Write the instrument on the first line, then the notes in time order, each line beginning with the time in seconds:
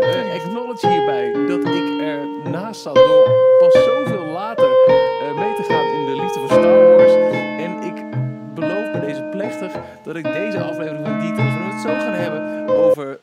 steel-string acoustic guitar
0.02 A#2 A#4
0.83 F3 G#4
1.34 D4
1.65 F3 A#4
2.46 F3
2.96 C5
3.26 A#2
3.75 D5
4.06 F3
4.58 C5
4.87 F3 A#4
5.37 G#4
5.69 F3 A#4
6.18 G#4
6.49 F2 F3 A3 D#4 C5
6.99 A4
7.31 F3 A4
8.13 C3
8.61 D#4
8.94 F3
9.43 A4
9.75 F2
10.24 D#4
10.56 F3
11.05 A3
11.38 C3 A4
11.88 D#4
12.19 F3
12.68 C5